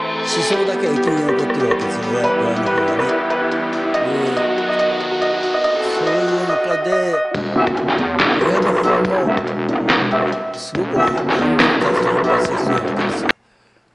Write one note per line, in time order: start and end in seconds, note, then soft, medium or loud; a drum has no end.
0.00 0.52 E3 medium
0.00 0.52 A3 medium
0.00 0.52 C4 medium
0.00 0.52 A4 medium
0.00 0.08 A4 medium
0.00 reverse cymbal medium
0.11 0.19 A4 medium
0.33 0.41 A4 medium
0.44 0.51 A4 medium
0.54 3.91 E3 medium
0.54 3.91 G3 medium
0.54 5.60 B3 medium
0.54 3.91 G4 medium
0.54 0.62 G4 medium
0.54 closed hi-hat medium
0.54 riser medium
0.65 0.72 B3 medium
0.75 0.83 B3 medium
0.86 0.94 B3 medium
0.86 closed hi-hat medium
0.96 1.04 G4 medium
0.96 closed hi-hat medium
1.07 1.15 B3 medium
1.07 cross-stick soft
1.17 1.26 B3 medium
1.17 closed hi-hat medium
1.29 1.36 G4 medium
1.29 cross-stick medium
1.39 1.47 B3 medium
1.39 closed hi-hat medium
1.50 1.57 B3 medium
1.50 cross-stick medium
1.60 1.68 G4 medium
1.60 closed hi-hat medium
1.71 1.79 B3 medium
1.71 cross-stick medium
1.81 1.89 B3 medium
1.81 closed hi-hat medium
2.03 2.11 B3 medium
2.03 open hi-hat medium
2.14 2.21 B3 medium
2.24 2.32 B4 loud
2.24 closed hi-hat medium
2.35 2.42 E4 medium
2.45 2.53 E4 medium
2.56 2.64 E4 medium
2.56 closed hi-hat medium
2.66 2.75 B4 medium
2.66 closed hi-hat medium
2.78 2.85 E4 medium
2.78 cross-stick soft
2.88 2.96 E4 medium
2.88 closed hi-hat medium
2.99 3.06 B4 medium
2.99 cross-stick soft
3.09 3.17 E4 medium
3.09 closed hi-hat medium
3.20 3.28 E4 medium
3.30 3.38 B4 medium
3.30 closed hi-hat medium
3.42 3.49 E4 medium
3.51 3.60 E4 medium
3.51 closed hi-hat medium
3.73 3.81 E4 medium
3.73 open hi-hat medium
3.84 3.91 E4 medium
3.94 5.63 D#3 medium
3.94 5.63 F#3 medium
3.94 5.63 F#4 medium
3.94 4.02 D#5 medium
3.94 closed hi-hat medium
4.05 4.13 F#4 medium
4.15 4.24 F#4 medium
4.26 4.34 F#4 medium
4.26 closed hi-hat soft
4.36 4.45 D#5 medium
4.36 closed hi-hat medium
4.48 4.55 F#4 medium
4.58 4.66 F#4 medium
4.58 closed hi-hat medium
4.69 4.76 D#5 medium
4.79 4.87 D#5 loud
4.79 closed hi-hat medium
4.90 4.98 F#4 medium
5.00 5.09 F#4 medium
5.00 closed hi-hat soft
5.12 5.19 F#4 medium
5.22 5.30 D#5 medium
5.22 closed hi-hat medium
5.33 5.40 F#4 medium
5.43 5.51 F#4 medium
5.43 open hi-hat medium
5.54 5.61 D#5 medium
5.64 6.49 E3 medium
5.64 6.49 A3 medium
5.64 6.49 C4 medium
5.64 6.49 A4 medium
5.64 5.72 D#5 loud
5.64 closed hi-hat medium
5.75 5.83 F#4 medium
5.85 5.94 F#4 medium
5.97 6.04 F#4 medium
5.97 closed hi-hat medium
6.07 6.15 D#5 loud
6.07 closed hi-hat medium
6.18 6.25 F#4 medium
6.28 6.36 F#4 medium
6.28 closed hi-hat medium
6.39 6.47 F#4 medium
6.49 6.57 D#5 loud
6.61 6.68 F#4 medium
6.71 6.79 D#5 loud
6.82 6.89 F#4 medium
6.92 7.00 D#5 loud
7.03 7.10 F#4 medium
7.13 7.21 D#5 loud
7.25 7.32 F#4 medium
7.34 7.54 E1 loud
7.34 kick loud
7.34 closed hi-hat medium
7.34 crash loud
7.34 impact medium
7.56 7.97 F#1 loud
7.56 7.66 B3 loud
7.56 7.66 G4 medium
7.56 7.66 E5 loud
7.67 kick loud
7.67 cross-stick medium
7.67 closed hi-hat medium
7.77 closed hi-hat medium
7.88 snare soft
7.98 8.18 E2 medium
7.98 closed hi-hat medium
8.20 8.39 E1 loud
8.20 snare loud
8.20 clap medium
8.20 closed hi-hat medium
8.41 8.82 B1 loud
8.41 cross-stick medium
8.41 closed hi-hat medium
8.62 closed hi-hat medium
8.83 9.24 B1 loud
8.83 8.94 B3 medium
8.83 8.94 G4 medium
8.83 8.94 E5 medium
8.83 open hi-hat loud
9.05 kick loud
9.05 closed hi-hat medium
9.26 9.67 E1 medium
9.26 9.36 B3 medium
9.26 9.36 G4 medium
9.26 9.36 E5 medium
9.37 kick loud
9.37 cross-stick medium
9.37 closed hi-hat medium
9.47 closed hi-hat medium
9.69 9.99 E1 loud
9.69 closed hi-hat medium
9.90 snare loud
9.90 clap loud
9.90 closed hi-hat medium
10.01 10.31 E1 loud
10.11 10.21 B3 medium
10.11 10.21 G4 medium
10.11 10.21 E5 loud
10.11 closed hi-hat medium
10.22 cross-stick medium
10.32 closed hi-hat medium
10.54 open hi-hat medium
10.75 10.95 E1 loud
10.75 kick loud
10.75 closed hi-hat medium
10.96 11.37 F#1 loud
10.96 11.06 B3 medium
10.96 11.06 G4 medium
10.96 11.06 E5 loud
11.07 kick loud
11.07 cross-stick medium
11.07 closed hi-hat medium
11.18 closed hi-hat medium
11.29 snare soft
11.39 11.58 E2 loud
11.39 closed hi-hat medium
11.60 11.80 E1 medium
11.60 snare loud
11.60 clap medium
11.60 closed hi-hat medium
11.81 12.22 B1 loud
11.81 cross-stick medium
11.81 closed hi-hat medium
12.03 closed hi-hat medium
12.24 12.65 B1 medium
12.24 12.34 B3 medium
12.24 12.34 G4 medium
12.24 12.34 E5 medium
12.24 open hi-hat medium
12.45 kick loud
12.45 closed hi-hat medium
12.66 13.07 E1 loud
12.66 12.77 B3 medium
12.66 12.77 G4 medium
12.66 12.77 E5 medium
12.78 kick loud
12.78 cross-stick medium
12.78 closed hi-hat soft
12.88 closed hi-hat medium
12.99 snare soft
13.09 13.29 E1 loud
13.09 kick medium
13.09 closed hi-hat medium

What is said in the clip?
思想だけは生き残っているわけです。親親の方はね。でそういう中で親の方もすごく本土に対する反発が強いわけですよ。